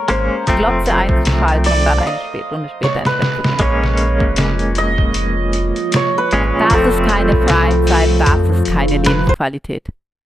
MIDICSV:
0, 0, Header, 1, 6, 480
1, 0, Start_track
1, 0, Tempo, 779221
1, 294, Time_signature, 4, 2, 24, 8
1, 5754, End_track
2, 0, Start_track
2, 0, Title_t, "Santur"
2, 0, Program_c, 0, 15
2, 0, Note_on_c, 0, 68, 76
2, 0, Note_on_c, 0, 70, 90
2, 0, Note_on_c, 0, 73, 102
2, 61, Note_on_c, 0, 72, 97
2, 98, Note_off_c, 0, 73, 0
2, 253, Note_off_c, 0, 68, 0
2, 1024, Note_on_c, 0, 74, 111
2, 1231, Note_on_c, 0, 77, 67
2, 1273, Note_on_c, 0, 75, 101
2, 1310, Note_off_c, 0, 74, 0
2, 1466, Note_off_c, 0, 70, 0
2, 1686, Note_off_c, 0, 72, 0
2, 1748, Note_on_c, 0, 73, 92
2, 1785, Note_off_c, 0, 73, 0
2, 1887, Note_on_c, 0, 71, 92
2, 2224, Note_on_c, 0, 73, 85
2, 2598, Note_off_c, 0, 77, 0
2, 2738, Note_off_c, 0, 75, 0
2, 2945, Note_on_c, 0, 75, 109
2, 3570, Note_off_c, 0, 71, 0
2, 3668, Note_off_c, 0, 73, 0
2, 3671, Note_on_c, 0, 73, 96
2, 3806, Note_on_c, 0, 71, 93
2, 4149, Note_on_c, 0, 69, 70
2, 4410, Note_off_c, 0, 75, 0
2, 5241, Note_off_c, 0, 73, 0
2, 5489, Note_off_c, 0, 71, 0
2, 5582, Note_on_c, 0, 71, 100
2, 5722, Note_on_c, 0, 72, 107
2, 5754, Note_off_c, 0, 69, 0
2, 5754, Note_off_c, 0, 71, 0
2, 5754, Note_off_c, 0, 72, 0
2, 5754, End_track
3, 0, Start_track
3, 0, Title_t, "Ambient pad"
3, 0, Program_c, 1, 92
3, 2221, Note_on_c, 1, 53, 82
3, 2223, Note_on_c, 1, 65, 87
3, 5754, Note_off_c, 1, 53, 0
3, 5754, Note_off_c, 1, 65, 0
3, 5754, End_track
4, 0, Start_track
4, 0, Title_t, "Clean electric guitar"
4, 0, Program_c, 2, 27
4, 52, Note_on_c, 2, 56, 85
4, 56, Note_on_c, 2, 58, 78
4, 60, Note_on_c, 2, 61, 93
4, 268, Note_off_c, 2, 56, 0
4, 271, Note_off_c, 2, 58, 0
4, 273, Note_off_c, 2, 61, 0
4, 290, Note_on_c, 2, 53, 85
4, 296, Note_on_c, 2, 57, 77
4, 304, Note_on_c, 2, 60, 96
4, 1240, Note_off_c, 2, 53, 0
4, 1243, Note_off_c, 2, 57, 0
4, 1247, Note_off_c, 2, 60, 0
4, 2215, Note_on_c, 2, 56, 79
4, 2223, Note_on_c, 2, 58, 82
4, 2231, Note_on_c, 2, 61, 99
4, 3870, Note_off_c, 2, 56, 0
4, 3874, Note_off_c, 2, 58, 0
4, 3878, Note_off_c, 2, 61, 0
4, 3897, Note_on_c, 2, 56, 85
4, 3900, Note_on_c, 2, 46, 79
4, 3904, Note_on_c, 2, 61, 101
4, 4111, Note_off_c, 2, 56, 0
4, 4113, Note_off_c, 2, 46, 0
4, 4115, Note_off_c, 2, 61, 0
4, 4133, Note_on_c, 2, 53, 88
4, 4140, Note_on_c, 2, 57, 77
4, 4151, Note_on_c, 2, 60, 96
4, 5754, Note_off_c, 2, 53, 0
4, 5754, Note_off_c, 2, 57, 0
4, 5754, Note_off_c, 2, 60, 0
4, 5754, End_track
5, 0, Start_track
5, 0, Title_t, "Sub bass"
5, 0, Program_c, 3, 38
5, 57, Note_on_c, 3, 32, 93
5, 178, Note_off_c, 3, 32, 0
5, 292, Note_on_c, 3, 29, 98
5, 672, Note_on_c, 3, 36, 84
5, 681, Note_off_c, 3, 29, 0
5, 1234, Note_off_c, 3, 36, 0
5, 2212, Note_on_c, 3, 34, 104
5, 2591, Note_on_c, 3, 29, 77
5, 2600, Note_off_c, 3, 34, 0
5, 3525, Note_off_c, 3, 29, 0
5, 3894, Note_on_c, 3, 32, 96
5, 4016, Note_off_c, 3, 32, 0
5, 4133, Note_on_c, 3, 29, 104
5, 4510, Note_on_c, 3, 36, 75
5, 4520, Note_off_c, 3, 29, 0
5, 5073, Note_off_c, 3, 36, 0
5, 5094, Note_on_c, 3, 41, 81
5, 5309, Note_off_c, 3, 41, 0
5, 5339, Note_on_c, 3, 29, 82
5, 5754, Note_off_c, 3, 29, 0
5, 5754, End_track
6, 0, Start_track
6, 0, Title_t, "Drums"
6, 51, Note_on_c, 9, 42, 62
6, 113, Note_off_c, 9, 42, 0
6, 289, Note_on_c, 9, 42, 77
6, 291, Note_on_c, 9, 36, 95
6, 351, Note_off_c, 9, 42, 0
6, 352, Note_off_c, 9, 36, 0
6, 529, Note_on_c, 9, 42, 62
6, 590, Note_off_c, 9, 42, 0
6, 671, Note_on_c, 9, 36, 94
6, 732, Note_off_c, 9, 36, 0
6, 772, Note_on_c, 9, 42, 87
6, 783, Note_on_c, 9, 38, 114
6, 833, Note_off_c, 9, 42, 0
6, 844, Note_off_c, 9, 38, 0
6, 912, Note_on_c, 9, 42, 39
6, 974, Note_off_c, 9, 42, 0
6, 1011, Note_on_c, 9, 46, 85
6, 1073, Note_off_c, 9, 46, 0
6, 1743, Note_on_c, 9, 38, 57
6, 1804, Note_off_c, 9, 38, 0
6, 1880, Note_on_c, 9, 38, 62
6, 1942, Note_off_c, 9, 38, 0
6, 1983, Note_on_c, 9, 38, 78
6, 2045, Note_off_c, 9, 38, 0
6, 2122, Note_on_c, 9, 38, 83
6, 2183, Note_off_c, 9, 38, 0
6, 2210, Note_on_c, 9, 42, 84
6, 2212, Note_on_c, 9, 36, 113
6, 2271, Note_off_c, 9, 42, 0
6, 2273, Note_off_c, 9, 36, 0
6, 2362, Note_on_c, 9, 38, 47
6, 2424, Note_off_c, 9, 38, 0
6, 2448, Note_on_c, 9, 42, 67
6, 2510, Note_off_c, 9, 42, 0
6, 2590, Note_on_c, 9, 36, 92
6, 2651, Note_off_c, 9, 36, 0
6, 2688, Note_on_c, 9, 42, 95
6, 2699, Note_on_c, 9, 38, 118
6, 2749, Note_off_c, 9, 42, 0
6, 2760, Note_off_c, 9, 38, 0
6, 2829, Note_on_c, 9, 42, 41
6, 2890, Note_off_c, 9, 42, 0
6, 2927, Note_on_c, 9, 42, 69
6, 2989, Note_off_c, 9, 42, 0
6, 3069, Note_on_c, 9, 36, 83
6, 3130, Note_off_c, 9, 36, 0
6, 3168, Note_on_c, 9, 42, 88
6, 3229, Note_off_c, 9, 42, 0
6, 3408, Note_on_c, 9, 42, 70
6, 3469, Note_off_c, 9, 42, 0
6, 3549, Note_on_c, 9, 42, 41
6, 3610, Note_off_c, 9, 42, 0
6, 3647, Note_on_c, 9, 42, 86
6, 3658, Note_on_c, 9, 38, 105
6, 3709, Note_off_c, 9, 42, 0
6, 3720, Note_off_c, 9, 38, 0
6, 3888, Note_on_c, 9, 42, 60
6, 3949, Note_off_c, 9, 42, 0
6, 4126, Note_on_c, 9, 42, 84
6, 4131, Note_on_c, 9, 36, 111
6, 4188, Note_off_c, 9, 42, 0
6, 4192, Note_off_c, 9, 36, 0
6, 4367, Note_on_c, 9, 42, 69
6, 4428, Note_off_c, 9, 42, 0
6, 4509, Note_on_c, 9, 36, 91
6, 4571, Note_off_c, 9, 36, 0
6, 4607, Note_on_c, 9, 42, 91
6, 4618, Note_on_c, 9, 38, 120
6, 4668, Note_off_c, 9, 42, 0
6, 4679, Note_off_c, 9, 38, 0
6, 4748, Note_on_c, 9, 42, 45
6, 4810, Note_off_c, 9, 42, 0
6, 4848, Note_on_c, 9, 46, 85
6, 4909, Note_off_c, 9, 46, 0
6, 5090, Note_on_c, 9, 42, 87
6, 5091, Note_on_c, 9, 36, 105
6, 5151, Note_off_c, 9, 42, 0
6, 5153, Note_off_c, 9, 36, 0
6, 5331, Note_on_c, 9, 42, 73
6, 5392, Note_off_c, 9, 42, 0
6, 5472, Note_on_c, 9, 42, 41
6, 5533, Note_off_c, 9, 42, 0
6, 5572, Note_on_c, 9, 42, 81
6, 5583, Note_on_c, 9, 38, 120
6, 5633, Note_off_c, 9, 42, 0
6, 5645, Note_off_c, 9, 38, 0
6, 5711, Note_on_c, 9, 36, 100
6, 5754, Note_off_c, 9, 36, 0
6, 5754, End_track
0, 0, End_of_file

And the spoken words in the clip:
die Glotze einzuschalten, um dann eine Stunde später ins Bett zu gehen. Das ist keine Freizeit, das ist keine Lebensqualität.